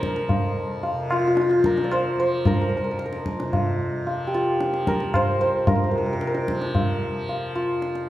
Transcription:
Already playing: tanpura F2 C3 F3, santur F4 A#4 C5
0.03 tabla ke
0.16 tabla te
0.29 tanpura F2, tabla tin, tabla ge
0.83 tabla tin
0.94 tanpura C3
1.11 santur F4, tabla na
1.19 santur F4
1.27 santur F4
1.35 santur F4, tabla te
1.41 santur F4
1.49 santur F4, tabla te
1.55 tanpura F3
1.64 santur A#4, tabla ke
1.78 tabla te
1.84 santur D5
1.92 santur C5, tabla na
2.17 tanpura F3, santur C5
2.45 santur A#4, tabla tin, tabla ge
2.54 santur A#4
2.61 santur A#4
2.69 santur A#4
2.77 tanpura F2, santur A#4
2.84 santur A#4
2.91 santur A#4
2.99 santur A#4, tabla te
3.06 santur A#4
3.12 santur A#4, tabla te
3.26 tabla ke
3.39 tanpura C3, tabla te
3.53 tabla tin, tabla ge
4.01 tanpura F3
4.07 tabla tin
4.27 santur G4
4.34 santur F4
4.61 tanpura F3, tabla te
4.74 tabla te
4.87 santur A#4, tabla ke
5.00 tabla te
5.14 santur C5, tabla na, tabla ge
5.25 tanpura F2
5.41 santur C5, tabla te
5.67 santur A#4, tabla tin, tabla ge
5.75 santur A#4
5.84 tanpura C3, santur A#4
5.91 santur A#4
5.98 santur A#4
6.06 santur A#4
6.13 santur A#4
6.21 santur A#4, tabla te
6.27 santur A#4
6.35 santur A#4, tabla te
6.48 tanpura F3, tabla ke
6.61 tabla te
6.75 tabla tin, tabla ge
7.09 tanpura F3
7.29 tabla tin
7.55 santur F4
7.71 tanpura F2
7.82 tabla te
7.95 tabla te

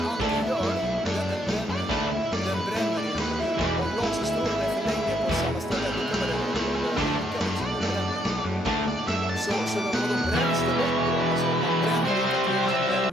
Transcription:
0.00 lead electric guitar B4
0.20 picked electric bass D2, distorted electric guitar D3 A3 D4, lead electric guitar A4, kick, snare, open hi-hat
0.43 lead electric guitar E4
0.60 picked electric bass F#2, snare, open hi-hat
0.82 picked electric bass B1
1.04 picked electric bass F#2, lead electric guitar D4, snare, open hi-hat
1.46 picked electric bass B1, snare, open hi-hat
1.68 picked electric bass F#2, lead electric guitar D5
1.89 picked electric bass D2, distorted electric guitar D3 A3 D4, lead electric guitar B4, kick, snare, open hi-hat
2.11 lead electric guitar E4
2.31 picked electric bass F#2, lead electric guitar D5, snare, open hi-hat
2.54 lead electric guitar B4
2.74 picked electric bass A2, lead electric guitar E4, snare, open hi-hat
2.97 lead electric guitar D5
3.14 picked electric bass D#2, snare, open hi-hat
3.20 lead electric guitar B4
3.40 lead electric guitar E4
3.53 distorted electric guitar E2, transistor combo organ E4 G#4 B4
3.58 picked electric bass E1, distorted electric guitar B2 E3, lead electric guitar D5, kick, snare, open hi-hat
3.81 lead electric guitar B4
4.00 picked electric bass G#1, lead electric guitar E4, snare, open hi-hat
4.21 picked electric bass D2, lead electric guitar E4
4.42 picked electric bass G#1, snare, open hi-hat
4.85 picked electric bass D2, snare, open hi-hat
5.07 picked electric bass G#1
5.28 picked electric bass E1, distorted electric guitar E2 B2 E3, kick, snare, open hi-hat
5.70 picked electric bass G#1, lead electric guitar E5 G5, snare, open hi-hat
5.92 lead electric guitar E5 G5
6.13 picked electric bass B1, lead electric guitar E5 G5, snare, open hi-hat
6.33 lead electric guitar G#4 E5
6.53 picked electric bass C#2, lead electric guitar G#4 E5, snare, open hi-hat
6.75 lead electric guitar G#4 E5
6.93 distorted electric guitar D3, transistor combo organ F#4 A4 D5, lead electric guitar B4, open hi-hat
6.97 picked electric bass D2, distorted electric guitar A3 D4, lead electric guitar D5, kick, snare
7.17 lead electric guitar B4 D5
7.39 picked electric bass F#2, lead electric guitar B4 D5, snare, open hi-hat
7.60 picked electric bass B1, lead electric guitar D5
7.80 picked electric bass F#2, snare, open hi-hat
8.24 picked electric bass B1, snare, open hi-hat
8.44 picked electric bass F#2
8.65 picked electric bass D2, distorted electric guitar D3 A3 D4, kick, snare, open hi-hat
8.88 lead electric guitar D5
9.07 picked electric bass F#2, lead electric guitar E5, snare, open hi-hat
9.29 lead electric guitar A5
9.49 picked electric bass A2, lead electric guitar D6, snare, open hi-hat
9.69 lead electric guitar D6
9.92 picked electric bass B2, lead electric guitar F#5, snare, open hi-hat
10.16 snare
10.24 floor tom
10.32 distorted electric guitar E2 B2, transistor combo organ E4 G#4, lead electric guitar E5
10.37 distorted electric guitar E3, transistor combo organ B4
10.55 distorted electric guitar B2 E3
10.76 distorted electric guitar E2 B2 E3, lead electric guitar C#5
10.97 distorted electric guitar B2 E3
11.20 lead electric guitar B4
11.60 distorted electric guitar E2 B2 E3
11.82 distorted electric guitar B2 E3
12.01 distorted electric guitar C3, transistor combo organ E4 G4 C5
12.05 distorted electric guitar G3 C4, lead electric guitar C5
12.24 distorted electric guitar G3 C4, lead electric guitar C5
12.46 distorted electric guitar C3 G3 C4
12.67 distorted electric guitar G3 C4, lead electric guitar E5
12.89 lead electric guitar E5

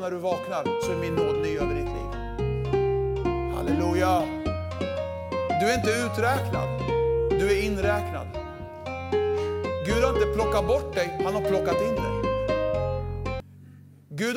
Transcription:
0.32 nylon-string guitar C5
0.65 nylon-string guitar A#4
0.82 upright bass F1, cuban tres C4
1.17 nylon-string guitar G#4
1.35 cuban tres F4
1.60 upright bass G1, nylon-string guitar F4
1.86 cuban tres C#4
2.12 cuban tres A#3
2.38 upright bass C2, nylon-string guitar G#4
2.65 cuban tres F4
2.73 nylon-string guitar G4
3.16 cuban tres A#4
3.25 nylon-string guitar F4
3.67 upright bass F2, nylon-string guitar D#4, cuban tres F4
4.20 upright bass D#2, cuban tres D#4
4.45 upright bass F2, nylon-string guitar D#5
4.71 cuban tres C4
4.81 nylon-string guitar C#5
4.97 cuban tres D#4
5.32 nylon-string guitar C5
5.49 cuban tres F4, nylon-string guitar F5
5.75 upright bass G2
5.84 nylon-string guitar D#5
6.01 cuban tres C#4
6.27 cuban tres A#3
6.36 nylon-string guitar C#5
6.52 upright bass C2, nylon-string guitar C5
6.79 cuban tres F4, nylon-string guitar C5
6.88 nylon-string guitar A#4
7.30 nylon-string guitar G4, cuban tres A#4
7.82 upright bass F2, cuban tres F4, nylon-string guitar F4
8.34 upright bass D#2, cuban tres D#4
8.60 upright bass F2
8.86 cuban tres C4
9.12 cuban tres C4, nylon-string guitar G#4
9.38 cuban tres D#4
9.64 cuban tres C5, nylon-string guitar C5
9.89 upright bass C#2, nylon-string guitar A#4, cuban tres C#5
10.15 nylon-string guitar G#4
10.41 cuban tres C#4, nylon-string guitar G#4
10.66 upright bass D#2
10.93 cuban tres G4
11.20 nylon-string guitar G4
11.44 cuban tres D#4
11.72 nylon-string guitar C5
11.96 upright bass G#1, nylon-string guitar A#4, cuban tres C5
12.23 nylon-string guitar C5
12.48 cuban tres D#4, nylon-string guitar C5
12.73 upright bass F1, cuban tres G#4
13.26 cuban tres C4, nylon-string guitar C5

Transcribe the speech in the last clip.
när du vaknar så är min nåd ny över ditt liv. Halleluja! Du är inte uträknad, du är inräknad. Gud har inte plockat bort dig, han har plockat in dig. Gud